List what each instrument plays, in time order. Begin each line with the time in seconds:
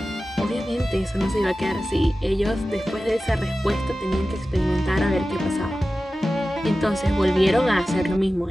Already playing: steel-string acoustic guitar A3 D4 G4 A4, violin F5
0.19 violin G5
0.37 steel-string acoustic guitar A3 D4 G4 A4, violin D5, snare, ride
0.43 violin C5
0.50 violin D5
0.60 ride
0.77 upright bass A1, violin E5, kick, ride
1.02 violin E5
1.21 steel-string acoustic guitar A3 C4 E4 A4, violin B5, snare, ride
1.44 violin A5
1.60 steel-string acoustic guitar A3 C4 E4 A4, violin A5, snare, ride
1.70 violin B5
1.78 violin A5
1.84 ride
2.04 upright bass G1, kick, ride
2.45 steel-string acoustic guitar A3 B3 D4 G4, snare, ride
2.69 violin D5
2.85 steel-string acoustic guitar A3 B3 D4 G4, violin E5, snare, ride
3.09 ride
3.20 violin G5
3.28 upright bass C2, violin E5, kick, ride
3.69 steel-string acoustic guitar G3 C4 E4 G4, violin C5, snare, ride
4.11 upright bass D2, steel-string acoustic guitar G3 C4 E4 G4, snare, ride
4.36 upright bass C2, ride
4.55 upright bass C2, violin D#4, kick, ride
4.78 ride
4.88 violin C4
4.96 steel-string acoustic guitar G3 C4 D4 D#4, violin D4, snare, ride
5.31 violin F4
5.39 steel-string acoustic guitar G3 C4 D4 D#4, violin D#4, snare, ride
5.71 violin D4
5.81 upright bass A1, violin C#4, kick, ride
6.12 violin D#4
6.21 steel-string acoustic guitar E3 A3 C#4 E4, violin C#4, snare, ride
6.56 violin E4
6.63 steel-string acoustic guitar E3 A3 C#4 E4, violin D#4, snare, ride
6.88 violin C#4
7.06 upright bass D2, violin D4, kick, ride
7.28 ride
7.36 violin C4
7.45 steel-string acoustic guitar F3 A3 D4 F4, violin D4, snare, ride
7.79 violin F4
7.88 steel-string acoustic guitar F3 A3 D4 F4, violin D4, snare, ride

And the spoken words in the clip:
Obviamente eso no se iba a quedar así. Ellos después de esa respuesta tenían que experimentar a ver qué pasaba. Entonces volvieron a hacer lo mismo.